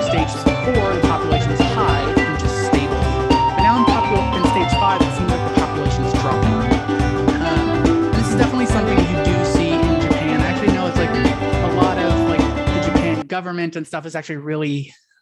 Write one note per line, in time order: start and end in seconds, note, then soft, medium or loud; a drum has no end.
0.06 0.15 B2 medium
0.06 0.17 C4 soft
0.06 0.18 D4 soft
0.06 0.18 A4 medium
0.06 0.18 E5 loud
0.06 snare soft
0.17 0.37 D3 medium
0.17 0.35 F#3 medium
0.17 0.35 C4 medium
0.17 0.35 D4 medium
0.17 0.33 A4 medium
0.17 0.46 A5 medium
0.17 kick loud
0.17 snare soft
0.34 0.46 C4 soft
0.34 0.46 D4 medium
0.34 0.46 A4 medium
0.34 snare soft
0.46 0.58 C3 medium
0.46 0.63 D3 medium
0.46 0.64 F#3 medium
0.46 0.64 C4 medium
0.46 0.63 D4 medium
0.46 0.61 A4 medium
0.46 0.64 D5 medium
0.46 kick medium
0.46 snare loud
0.46 hi-hat pedal medium
0.63 0.71 F#1 medium
0.63 0.75 C4 soft
0.63 0.75 D4 medium
0.63 0.74 A4 medium
0.63 0.74 B4 medium
0.63 snare soft
0.74 0.94 G1 medium
0.74 0.92 G2 medium
0.74 0.92 D3 medium
0.74 0.92 G3 medium
0.74 0.92 B3 medium
0.74 0.91 D4 medium
0.74 0.90 G4 medium
0.74 1.03 B4 loud
0.74 kick loud
0.74 snare soft
0.84 snare soft
0.91 1.02 G3 soft
0.91 1.03 B3 soft
0.91 1.03 D4 medium
0.91 1.03 G4 medium
0.91 snare soft
1.02 1.22 G1 loud
1.02 1.20 G2 medium
1.02 1.20 D3 medium
1.02 1.20 G3 medium
1.02 1.20 B3 medium
1.02 1.19 D4 medium
1.02 1.18 G4 medium
1.02 kick medium
1.02 snare loud
1.02 hi-hat pedal loud
1.19 1.29 G3 medium
1.19 1.30 B3 medium
1.19 1.31 D4 medium
1.19 1.31 G4 medium
1.19 snare soft
1.30 1.51 B1 loud
1.30 1.48 G3 medium
1.30 1.48 B3 medium
1.30 1.48 D4 medium
1.30 1.47 G4 medium
1.30 1.41 F5 loud
1.30 kick loud
1.30 snare soft
1.41 1.50 A#4 medium
1.48 1.59 G3 soft
1.48 1.59 B3 medium
1.48 1.60 D4 medium
1.48 1.60 G4 medium
1.48 1.60 G4 loud
1.48 snare soft
1.59 1.72 B1 medium
1.59 1.77 G2 medium
1.59 1.77 D3 medium
1.59 1.77 G3 medium
1.59 1.77 B3 medium
1.59 1.77 D4 medium
1.59 1.76 G4 medium
1.59 1.69 F5 loud
1.59 kick medium
1.59 snare loud
1.59 hi-hat pedal medium
1.69 1.78 A#4 medium
1.77 1.85 G1 medium
1.77 1.87 G3 soft
1.77 1.88 B3 soft
1.77 1.88 D4 medium
1.77 1.88 G4 medium
1.77 snare soft
1.83 snare soft
1.87 2.07 G1 loud
1.87 2.05 G2 medium
1.87 2.06 D3 medium
1.87 2.06 G3 medium
1.87 2.06 B3 medium
1.87 2.04 D4 medium
1.87 2.03 G4 loud
1.87 1.98 F5 medium
1.87 kick loud
1.87 snare soft
1.97 2.07 A#4 medium
1.97 snare soft
2.04 2.16 G3 soft
2.04 2.16 B3 soft
2.04 2.16 D4 soft
2.04 2.16 G4 medium
2.04 2.16 G4 loud
2.04 snare soft
2.15 2.28 D2 loud
2.15 2.33 G2 medium
2.15 2.34 D3 medium
2.15 2.34 G3 medium
2.15 2.34 B3 medium
2.15 2.33 D4 medium
2.15 2.72 G4 loud
2.15 2.32 G4 medium
2.15 kick medium
2.15 snare loud
2.15 hi-hat pedal medium
2.33 2.42 E2 medium
2.33 2.43 G3 soft
2.33 2.44 B3 soft
2.33 2.45 D4 medium
2.33 2.45 G4 medium
2.33 snare soft
2.44 2.64 G2 medium
2.44 2.62 G3 medium
2.44 2.62 B3 medium
2.44 2.62 D4 medium
2.44 2.61 G4 medium
2.44 kick loud
2.44 snare soft
2.62 2.74 G3 medium
2.62 2.74 B3 medium
2.62 2.74 D4 medium
2.62 2.74 G4 medium
2.62 snare soft
2.73 2.85 E2 medium
2.73 2.91 G2 medium
2.73 2.91 D3 medium
2.73 2.91 G3 loud
2.73 2.92 B3 medium
2.73 2.91 D4 medium
2.73 2.90 G4 loud
2.73 kick medium
2.73 snare loud
2.73 hi-hat pedal medium
2.90 2.99 D2 medium
2.90 3.02 G3 medium
2.90 3.03 B3 medium
2.90 3.03 D4 medium
2.90 3.02 G4 medium
2.90 snare soft
2.96 snare soft
3.02 3.21 C2 loud
3.02 3.19 C3 medium
3.02 3.20 G3 loud
3.02 3.20 C4 medium
3.02 3.20 E4 loud
3.02 3.18 G4 loud
3.02 kick loud
3.02 snare soft
3.10 snare soft
3.19 3.30 C4 medium
3.19 3.31 E4 medium
3.19 3.31 G4 medium
3.19 snare soft
3.30 3.49 C2 medium
3.30 3.47 C3 medium
3.30 3.48 G3 medium
3.30 3.48 C4 medium
3.30 3.48 E4 medium
3.30 3.47 G4 medium
3.30 3.49 A#5 loud
3.30 kick loud
3.30 snare loud
3.30 hi-hat pedal medium
3.48 3.58 C4 soft
3.48 3.59 E4 medium
3.48 3.59 G4 medium
3.48 3.59 G5 medium
3.48 snare soft
3.58 3.78 E2 medium
3.58 3.76 G3 medium
3.58 3.76 C4 medium
3.58 3.77 E4 medium
3.58 3.75 G4 medium
3.58 3.76 A#5 medium
3.58 kick loud
3.58 snare soft
3.76 3.87 C4 soft
3.76 3.87 E4 medium
3.76 3.87 G4 medium
3.76 3.87 C6 loud
3.76 snare soft
3.87 3.99 E2 medium
3.87 4.04 C3 medium
3.87 4.04 G3 medium
3.87 4.05 C4 medium
3.87 4.04 E4 loud
3.87 4.02 G4 medium
3.87 4.04 A#5 loud
3.87 kick medium
3.87 snare loud
3.87 hi-hat pedal medium
4.04 4.13 C2 medium
4.04 4.16 C4 medium
4.04 4.16 E4 medium
4.04 4.15 G4 medium
4.04 4.15 G5 loud
4.04 snare soft
4.15 4.34 D2 loud
4.15 4.33 D3 medium
4.15 4.33 F#3 medium
4.15 4.33 C4 medium
4.15 4.33 D4 medium
4.15 4.31 A4 medium
4.15 4.32 A#5 loud
4.15 kick loud
4.15 snare soft
4.32 4.43 C4 soft
4.32 4.44 D4 soft
4.32 4.44 A4 medium
4.32 4.43 C6 loud
4.32 snare soft
4.43 4.56 A2 loud
4.43 4.61 D3 medium
4.43 4.61 F#3 medium
4.43 4.61 C4 medium
4.43 4.61 D4 medium
4.43 4.59 A4 medium
4.43 4.60 A#5 loud
4.43 kick medium
4.43 snare loud
4.43 hi-hat pedal loud
4.60 4.69 B2 medium
4.60 4.71 C4 soft
4.60 4.72 D4 medium
4.60 4.72 A4 medium
4.60 4.72 F5 medium
4.60 snare soft
4.71 4.91 D3 loud
4.71 4.89 F#3 medium
4.71 4.89 C4 medium
4.71 4.89 D4 medium
4.71 4.87 A4 medium
4.71 4.90 A#5 medium
4.71 kick loud
4.71 snare soft
4.88 5.00 C4 medium
4.88 5.00 D4 medium
4.88 5.00 A4 medium
4.88 5.02 C6 loud
4.88 snare soft
5.00 5.12 C3 medium
5.00 5.17 D3 medium
5.00 5.18 F#3 medium
5.00 5.18 C4 medium
5.00 5.18 D4 medium
5.00 5.16 A4 medium
5.00 5.18 A5 loud
5.00 kick medium
5.00 snare loud
5.00 hi-hat pedal medium
5.17 5.26 A2 medium
5.17 5.29 C4 medium
5.17 5.29 D4 medium
5.17 5.29 A4 medium
5.17 snare soft
5.28 5.48 G1 loud
5.28 5.46 G2 medium
5.28 5.46 D3 loud
5.28 5.46 G3 loud
5.28 5.46 B3 loud
5.28 5.46 D4 loud
5.28 5.45 G4 loud
5.28 kick loud
5.28 snare soft
5.46 5.57 G3 medium
5.46 5.58 B3 medium
5.46 5.58 D4 medium
5.46 5.57 G4 medium
5.46 snare soft
5.57 5.76 G1 loud
5.57 5.74 G2 medium
5.57 5.75 D3 medium
5.57 5.75 G3 medium
5.57 5.75 B3 loud
5.57 5.75 D4 loud
5.57 5.73 G4 medium
5.57 kick loud
5.57 snare loud
5.57 hi-hat pedal loud
5.74 5.85 G3 medium
5.74 5.86 B3 medium
5.74 5.87 D4 medium
5.74 5.86 G4 medium
5.74 snare soft
5.86 6.04 B1 medium
5.86 6.03 G3 medium
5.86 6.04 B3 medium
5.86 6.03 D4 medium
5.86 6.02 G4 medium
5.86 kick loud
5.86 snare soft
6.03 6.14 G3 medium
6.03 6.15 B3 medium
6.03 6.15 D4 medium
6.03 6.14 G4 medium
6.03 snare soft
6.14 6.25 B1 medium
6.14 6.31 G2 medium
6.14 6.32 D3 medium
6.14 6.32 G3 loud
6.14 6.32 B3 medium
6.14 6.31 D4 loud
6.14 6.30 G4 loud
6.14 kick medium
6.14 snare medium
6.14 hi-hat pedal medium
6.31 6.39 G1 medium
6.31 6.43 G3 medium
6.31 6.43 B3 medium
6.31 6.43 D4 medium
6.31 6.42 G4 medium
6.31 floor tom loud
6.42 6.54 G1 loud
6.42 6.60 G2 medium
6.42 6.60 D3 medium
6.42 6.60 G3 medium
6.42 6.61 A3 loud
6.42 6.61 B3 medium
6.42 6.59 D4 medium
6.42 6.58 G4 medium
6.42 kick loud
6.42 snare soft
6.59 6.67 B1 medium
6.59 6.70 G3 soft
6.59 6.71 B3 soft
6.59 6.73 B3 medium
6.59 6.71 D4 medium
6.59 6.71 G4 medium
6.59 snare soft
6.71 6.89 G1 medium
6.71 6.88 G3 medium
6.71 6.89 B3 medium
6.71 6.87 D4 loud
6.71 6.88 D4 medium
6.71 6.87 G4 medium
6.71 kick medium
6.71 snare loud
6.71 hi-hat pedal medium
6.88 6.99 G3 medium
6.88 6.99 B3 soft
6.88 7.41 D4 loud
6.88 7.00 D4 medium
6.88 6.99 G4 medium
6.88 snare soft
6.94 snare soft
6.99 7.11 B1 medium
6.99 7.16 G2 medium
6.99 7.17 D3 medium
6.99 7.17 G3 medium
6.99 7.17 B3 medium
6.99 7.16 D4 loud
6.99 7.15 G4 loud
6.99 kick loud
6.99 snare soft
7.16 7.24 B1 medium
7.16 7.27 G3 soft
7.16 7.28 B3 medium
7.16 7.28 D4 medium
7.16 7.27 G4 medium
7.16 snare soft
7.28 7.46 D2 medium
7.28 7.45 G3 medium
7.28 7.45 B3 medium
7.28 7.45 D4 medium
7.28 7.44 G4 medium
7.28 kick medium
7.28 snare loud
7.28 hi-hat pedal medium
7.45 7.56 G3 soft
7.45 7.57 B3 medium
7.45 7.57 D4 medium
7.45 7.71 E4 loud
7.45 7.56 G4 medium
7.45 snare soft
7.51 snare soft
7.56 7.68 G1 loud
7.56 7.74 G2 medium
7.56 7.74 D3 medium
7.56 7.74 G3 medium
7.56 7.74 B3 medium
7.56 7.73 D4 medium
7.56 7.72 G4 medium
7.56 kick loud
7.56 snare soft
7.73 7.81 B1 medium
7.73 7.83 G3 soft
7.73 7.84 B3 soft
7.73 7.84 D4 loud
7.73 7.85 D4 medium
7.73 7.84 G4 medium
7.73 snare soft
7.85 8.03 G1 medium
7.85 8.02 G3 medium
7.85 8.02 B3 medium
7.85 8.02 D4 medium
7.85 8.03 E4 loud
7.85 8.00 G4 medium
7.85 kick medium
7.85 snare loud
7.85 hi-hat pedal medium
8.02 8.13 G3 soft
8.02 8.13 B3 soft
8.02 8.12 D4 loud
8.02 8.13 D4 medium
8.02 8.13 G4 medium
8.02 snare soft
8.13 8.24 B1 medium
8.13 8.30 G2 medium
8.13 8.30 D3 medium
8.13 8.31 G3 medium
8.13 8.30 B3 medium
8.13 8.55 D4 loud
8.13 8.29 D4 medium
8.13 8.28 G4 medium
8.13 kick loud
8.13 snare soft
8.29 8.38 B1 medium
8.29 8.39 G3 medium
8.29 8.40 B3 medium
8.29 8.41 D4 medium
8.29 8.41 G4 medium
8.29 snare soft
8.41 8.60 D2 medium
8.41 8.58 G3 medium
8.41 8.59 B3 medium
8.41 8.58 D4 medium
8.41 8.57 G4 medium
8.41 kick medium
8.41 snare loud
8.41 hi-hat pedal medium
8.58 8.70 G3 medium
8.58 8.70 B3 medium
8.58 8.70 D4 medium
8.58 8.70 G4 medium
8.58 snare soft
8.64 snare soft
8.69 8.81 G1 loud
8.69 8.87 G2 medium
8.69 8.87 D3 medium
8.69 8.87 G3 medium
8.69 8.85 A3 loud
8.69 8.88 B3 medium
8.69 8.87 D4 medium
8.69 8.85 G4 medium
8.69 kick loud
8.69 snare soft
8.86 8.94 B1 medium
8.86 8.97 G3 soft
8.86 8.97 B3 loud
8.86 8.97 B3 soft
8.86 8.98 D4 medium
8.86 8.98 G4 medium
8.86 snare soft
8.97 9.16 G1 loud
8.97 9.15 G3 medium
8.97 9.15 B3 medium
8.97 9.12 D4 loud
8.97 9.15 D4 medium
8.97 9.14 G4 medium
8.97 kick medium
8.97 snare loud
8.97 hi-hat pedal medium
9.14 9.27 B3 soft
9.14 9.73 D4 loud
9.14 9.27 D4 medium
9.14 9.26 G4 medium
9.14 snare soft
9.18 9.27 G3 soft
9.26 9.37 B1 medium
9.26 9.44 G2 medium
9.26 9.44 D3 medium
9.26 9.44 G3 medium
9.26 9.44 B3 medium
9.26 9.44 D4 medium
9.26 9.43 G4 medium
9.26 kick loud
9.26 snare soft
9.44 9.51 B1 medium
9.44 9.54 G3 soft
9.44 9.55 B3 medium
9.44 9.56 D4 medium
9.44 9.55 G4 medium
9.44 snare soft
9.55 9.73 C#2 medium
9.55 9.72 G3 medium
9.55 9.73 B3 medium
9.55 9.71 D4 medium
9.55 9.70 G4 medium
9.55 kick medium
9.55 snare loud
9.55 hi-hat pedal medium
9.71 9.83 G3 soft
9.71 9.84 B3 medium
9.71 9.83 D4 medium
9.71 10.01 E4 loud
9.71 9.83 G4 medium
9.71 snare soft
9.77 snare soft
9.82 9.94 D2 loud
9.82 10.00 D3 medium
9.82 10.00 F#3 medium
9.82 10.01 C4 medium
9.82 10.00 D4 medium
9.82 9.98 A4 medium
9.82 kick loud
9.82 snare soft
10.00 10.08 F#2 medium
10.00 10.11 C4 soft
10.00 10.10 D4 loud
10.00 10.12 D4 medium
10.00 10.11 A4 medium
10.00 snare soft
10.10 10.30 D2 medium
10.10 10.28 F#3 medium
10.10 10.29 C4 medium
10.10 10.27 D4 loud
10.10 10.28 D4 medium
10.10 10.26 A4 medium
10.10 kick medium
10.10 snare loud
10.10 hi-hat pedal medium
10.28 10.40 B3 medium
10.28 10.39 C4 soft
10.28 10.40 D4 medium
10.28 10.39 A4 medium
10.28 snare soft
10.33 snare soft
10.39 10.51 F#2 medium
10.39 10.57 D3 medium
10.39 10.57 F#3 medium
10.39 10.82 C4 medium
10.39 10.57 C4 medium
10.39 10.56 D4 medium
10.39 10.54 A4 medium
10.39 kick loud
10.39 snare soft
10.55 10.64 F#2 medium
10.55 10.66 C4 medium
10.55 10.68 D4 medium
10.55 10.68 A4 medium
10.55 snare soft
10.66 10.86 A2 medium
10.66 10.85 F#3 medium
10.66 10.85 C4 medium
10.66 10.84 D4 medium
10.66 10.83 A4 medium
10.66 kick medium
10.66 snare loud
10.66 hi-hat pedal medium
10.84 10.96 C4 medium
10.84 10.96 D4 medium
10.84 10.96 A4 medium
10.84 snare soft
10.90 snare soft
10.95 11.07 G1 loud
10.95 11.13 G2 medium
10.95 11.13 D3 medium
10.95 11.14 G3 medium
10.95 11.14 A3 loud
10.95 11.13 B3 medium
10.95 11.12 D4 medium
10.95 11.11 G4 medium
10.95 kick loud
10.95 snare soft
11.12 11.21 B1 medium
11.12 11.22 G3 soft
11.12 11.26 B3 medium
11.12 11.24 B3 soft
11.12 11.24 D4 medium
11.12 11.24 G4 medium
11.12 snare soft
11.23 11.43 G1 medium
11.23 11.42 G3 medium
11.23 11.41 B3 medium
11.23 11.30 D4 loud
11.23 11.40 D4 medium
11.23 11.39 G4 medium
11.23 kick medium
11.23 snare loud
11.23 hi-hat pedal medium
11.40 11.52 G3 soft
11.40 11.52 B3 soft
11.40 11.95 D4 medium
11.40 11.52 D4 medium
11.40 11.52 G4 medium
11.40 snare soft
11.48 snare soft
11.52 11.64 B1 medium
11.52 11.70 G2 medium
11.52 11.70 D3 medium
11.52 11.71 G3 medium
11.52 11.70 B3 medium
11.52 11.69 D4 loud
11.52 11.68 G4 medium
11.52 kick loud
11.52 snare soft
11.69 11.78 B1 medium
11.69 11.80 G3 medium
11.69 11.80 B3 medium
11.69 11.82 D4 medium
11.69 11.81 G4 medium
11.69 snare soft
11.81 12.00 D2 medium
11.81 11.99 G3 medium
11.81 11.99 B3 medium
11.81 11.98 D4 medium
11.81 11.96 G4 medium
11.81 kick medium
11.81 snare loud
11.81 hi-hat pedal medium
11.98 12.09 G3 soft
11.98 12.10 B3 soft
11.98 12.09 D4 medium
11.98 12.25 E4 loud
11.98 12.10 G4 medium
11.98 snare soft
12.05 snare soft
12.09 12.22 D2 loud
12.09 12.27 D3 medium
12.09 12.27 F#3 medium
12.09 12.28 C4 medium
12.09 12.27 D4 medium
12.09 12.25 A4 medium
12.09 kick loud
12.09 snare soft
12.26 12.35 F#2 medium
12.26 12.38 C4 soft
12.26 12.38 D4 medium
12.26 12.38 D4 soft
12.26 12.38 A4 medium
12.26 snare soft
12.37 12.57 D2 medium
12.37 12.55 F#3 medium
12.37 12.56 C4 medium
12.37 12.55 D4 medium
12.37 12.44 E4 loud
12.37 12.54 A4 medium
12.37 kick medium
12.37 snare loud
12.37 hi-hat pedal medium
12.55 12.66 C4 soft
12.55 12.65 D4 medium
12.55 12.67 D4 medium
12.55 12.67 A4 medium
12.55 snare soft
12.67 12.78 F#2 medium
12.67 12.84 D3 medium
12.67 12.85 F#3 medium
12.67 12.85 C4 medium
12.67 13.09 D4 medium
12.67 12.84 D4 medium
12.67 12.83 A4 medium
12.67 kick loud
12.67 snare soft
12.84 12.92 F#2 medium
12.84 12.95 C4 medium
12.84 12.96 D4 medium
12.84 12.96 A4 medium
12.84 snare soft
12.95 13.14 A2 medium
12.95 13.13 F#3 medium
12.95 13.13 C4 medium
12.95 13.13 D4 medium
12.95 13.12 A4 medium
12.95 kick medium
12.95 snare loud
12.95 hi-hat pedal medium
13.13 13.22 C4 medium
13.13 13.22 D4 medium
13.13 13.22 A4 medium
13.13 snare soft
13.19 snare soft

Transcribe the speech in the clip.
Stage four the population is high and just stable. But now in popul- in stage five it seems like the population is dropping. Um, and this is definitely something you do see in japan. I actually know it's like a lot of like the japan government and stuff is actually really